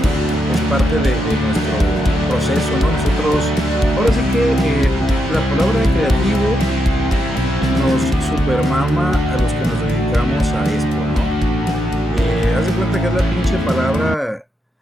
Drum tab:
CC |x-x-x-x-x-x-x-x-|x-x-x-x-x-x-x-x-|x-x-x-x-x-x-x-x-|x-x-x-x-x-x-----|
RD |----------------|----------------|----------------|----------------|
SD |----o-------o--o|----o-------o---|----o-------o---|----o-------oooo|
BD |o-----o-o-----o-|o-----o-o-----o-|o-----o-o-----o-|o-----o-o-------|

CC |----------------|----------------|----------------|
RD |x-x-x-x-x-x-x-x-|x-x-x-x-x-x-x-x-|x-x-x-x-x-x-x-x-|
SD |----o-------o---|----o-------o---|---oo------oo---|
BD |o-o-----o-o-----|o-o-----o-o-----|o-o-----o-o-----|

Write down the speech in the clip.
es parte de, de nuestro proceso, ¿no? Nosotros, ahora sí que la palabra creativo nos supermama a los que nos dedicamos a esto, ¿no? Eh, haz de cuenta que es la pinche palabra